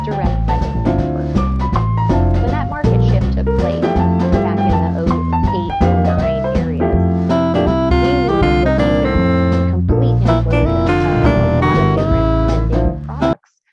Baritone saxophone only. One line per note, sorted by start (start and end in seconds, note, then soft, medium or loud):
7.29 7.52 C3 medium
7.53 7.69 A#2 medium
7.67 7.91 C3 medium
7.92 8.30 C3 medium
8.28 8.41 E3 medium
8.42 8.64 D3 medium
8.65 8.77 C3 medium
8.77 9.02 A#2 medium
9.01 9.76 A2 medium
10.28 10.39 A#2 medium
10.51 10.65 A#2 medium
10.65 10.88 A#2 medium
10.88 11.22 D3 medium
11.24 11.59 A#2 medium
11.61 11.96 D3 medium
11.96 12.67 C#3 medium
13.21 13.33 C3 medium